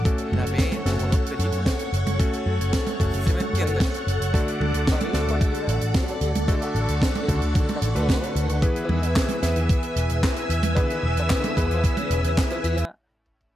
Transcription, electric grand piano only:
X:1
M:4/4
L:1/16
Q:1/4=112
K:F#m
V:1 name="Electric grand piano"
[A,CFA]6 [A,CFA]8- [A,CFA]2 | [A,CFA]6 [A,CFA]8- [A,CFA]2 | [D,A,DFA]6 [D,A,DFA]8- [D,A,DFA]2 | [D,A,DFA]6 [D,A,DFA]4- [D,A,DFA] [D,A,DFB]4- [D,A,DFB] |
[E,B,EGB]6 [E,B,EGB]8- [E,B,EGB]2 | [E,B,EGB]6 [E,B,EGB]8- [E,B,EGB]2 |]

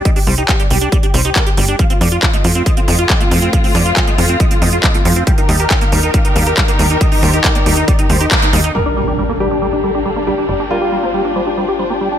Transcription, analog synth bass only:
X:1
M:4/4
L:1/8
Q:1/4=138
K:Gm
V:1 name="Analog synth bass" clef=bass
z C,, z C,, z C,, z G,,, | z F,, z F,, z F,, z F,, | z F,, z F,, z F,, z F,, | z E,, z E,, z E,, z E,, |
z E,, z E,, z E,, z E,, | G,,,8 | G,,,8 |]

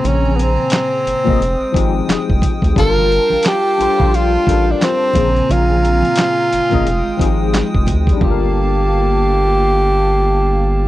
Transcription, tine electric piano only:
X:1
M:4/4
L:1/16
Q:"Swing 16ths" 1/4=88
K:Gphr
V:1 name="Tine electric piano"
[B,,_D,B,Ac]4 z3 [B,,B,_DAe] z2 [F,CEGA]4- [F,CEGA] z | [G,DFB=a]4- [G,DFBa] z [G,DF=Ac] [G,DFAc]2 z [G,DFAB]4 [B,,_D,B,_Ac]2- | [B,,_D,B,Ac]4 z3 [B,,B,_DAe] z2 [F,CEGA]4- [F,CEGA] z | [G,DF=AB]16 |]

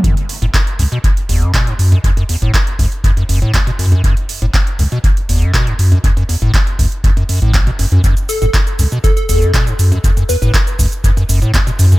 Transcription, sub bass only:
X:1
M:4/4
L:1/16
Q:1/4=120
K:F#m
V:1 name="Sub bass" clef=bass
F,,, z2 F,,, z2 C,, z3 F,,, z F,,, z F,, z | F,,, z2 F,,, z2 C,, z3 F,,, z F,,, z F,, z | F,,, z2 F,,, z2 C,, z3 F,,, z F,,, z F,, z | F,,, z2 F,,, z2 C,, z4 A,,,2 z F,,, F,, |
F,,, z2 F,,, z2 C,, z3 F,,, z F,,, z F,, z | F,,, z2 F,,, z2 C,, z3 F,,, z F,,, z F,, z |]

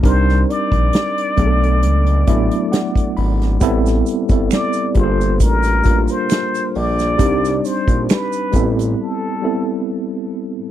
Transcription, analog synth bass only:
X:1
M:4/4
L:1/16
Q:"Swing 16ths" 1/4=67
K:Ador
V:1 name="Analog synth bass" clef=bass
C,,2 z _B,,, z2 =B,,,2 ^C,,2 A,,, z3 ^G,,,2 | A,,,2 z G,,, z2 G,,,2 A,,,2 A,,, z3 _B,,,2 | C,,2 z _B,,, z2 A,,,2 z8 |]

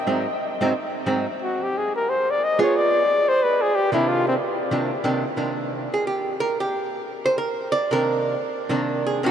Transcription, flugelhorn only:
X:1
M:4/4
L:1/8
Q:"Swing" 1/4=181
K:Cm
V:1 name="Flugelhorn"
z8 | _G =G A B c d e _d | d3 c =B A G =E | F C z6 |
z8 | z8 | z8 |]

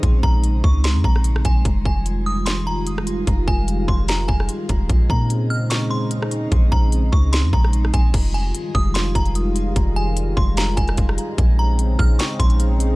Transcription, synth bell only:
X:1
M:4/4
L:1/8
Q:1/4=148
K:Fm
V:1 name="Synth bell"
z b2 d' c' b2 a | z a2 e' c' b z2 | z a2 c' b a z2 | z b2 f' d' c' z2 |
z b2 d' c' b2 a | z a2 e' c' b z2 | z a2 c' b a z2 | z b2 f' d' c' z2 |]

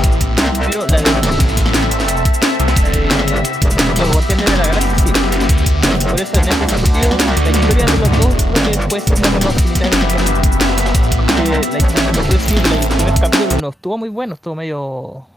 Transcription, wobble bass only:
X:1
M:4/4
L:1/8
Q:1/4=176
K:Em
V:1 name="Wobble bass" clef=bass
z2 C,,2 z A,,,3 | z8 | z2 G,,,2 z E,,,3 | z8 |
z2 F,,,2 z D,,3 | D,,3 z4 z | z2 G,,,2 z E,,,3 | z8 |
z2 C,,2 z A,,,3 | z8 |]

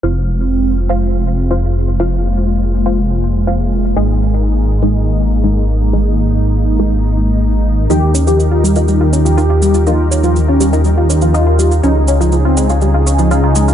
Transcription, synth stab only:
X:1
M:4/4
L:1/16
Q:1/4=122
K:Fm
V:1 name="Synth stab"
[Fcf]6- [Fcf] [Fcf] z4 [Fcf]4 | [Fcf]6- [Fcf] [Fcf] z4 [Fcf]4 | [A,EA]6- [A,EA] [A,EA] z4 [A,EA]4 | [A,EA]6- [A,EA] [A,EA] z8 |
[EBe]6- [EBe] [EBe] z4 [EBe]4 | [EBe]6- [EBe] [EBe] z4 [EBe]4 | [DAd]6- [DAd] [DAd] z4 [DAd]4 |]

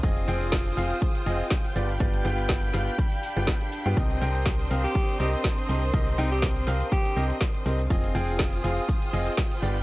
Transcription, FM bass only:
X:1
M:4/4
L:1/16
Q:"Swing 16ths" 1/4=122
K:Cm
V:1 name="FM bass" clef=bass
F,,,2 F,,,4 F,,, z3 F,,, z3 G,,,2 | G,,,2 G,,,4 G,,, z4 G,,, z3 G,, | C,,2 C,,4 C,, z3 C,, z3 C,,2 | C,,2 C,,4 C,, z3 C,, z3 C,,2 |
F,,,2 F,,,4 F,,, z3 F,,, z3 G,,,2 |]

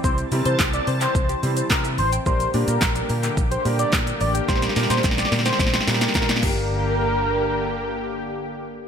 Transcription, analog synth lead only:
X:1
M:4/4
L:1/16
Q:1/4=108
K:Gdor
V:1 name="Analog synth lead"
c z2 c z d z c3 z2 B z c z | c2 z B3 z3 c z d z2 d z | c z2 c z d z c3 z2 B z B2- | B12 z4 |]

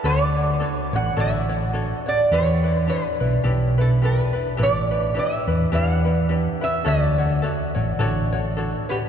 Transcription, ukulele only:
X:1
M:4/4
L:1/8
Q:"Swing" 1/4=106
K:D
V:1 name="Ukulele"
[DFAc] [DFc] [DFAc] [DFc] [DFAc] [DFc] [DFAc] [DFc] | [DEGB] [DEB] [DEGB] [DEB] [DEGB] [DEB] [DEGB] [DEB] | [DEGB] [DEB] [DEGB] [DEB] [DEGB] [DEB] [DEGB] [DEB] | [DFAc] [DFc] [DFAc] [DFc] [DFAc] [DFc] [DFAc] [DFc] |]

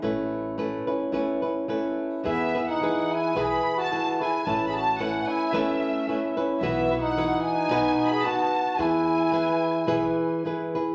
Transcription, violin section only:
X:1
M:4/4
L:1/16
Q:"Swing" 1/4=110
K:A
V:1 name="Violin section"
z16 | [K:E] e3 f3 g2 b3 a3 g2 | a3/2 b/2 a2 f2 g2 e6 z2 | e3 f3 g4- g b a4 |
g12 z4 |]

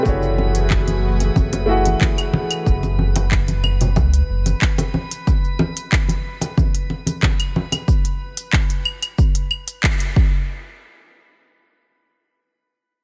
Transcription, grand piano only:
X:1
M:4/4
L:1/8
Q:1/4=92
K:F#m
V:1 name="Grand piano"
[A,EFGc]4- [A,EFGc] [A,EFGf]3 | z8 | z8 | z8 |
z8 |]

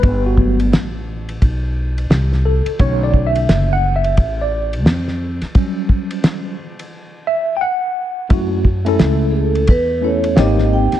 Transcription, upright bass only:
X:1
M:4/4
L:1/16
Q:"Swing 16ths" 1/4=87
K:Edor
V:1 name="Upright bass" clef=bass
G,,,4 A,,,4 B,,,4 =C,,3 z | B,,,4 F,,,4 A,,,4 =F,,3 z | z16 | F,,4 C,,4 E,,4 ^G,,,3 z |]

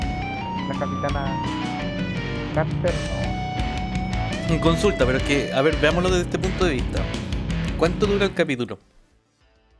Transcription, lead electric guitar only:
X:1
M:4/4
L:1/16
Q:1/4=84
K:Bm
V:1 name="Lead electric guitar"
f g ^a b d'2 c' a b f d B ^A2 z2 | d2 f6 e4 d2 d2- | d2 z12 z2 |]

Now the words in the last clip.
la Capitana Carter, no. en consulta, pero es que, a ver, veámoslo desde este punto de vista. ¿Cuánto dura el capítulo?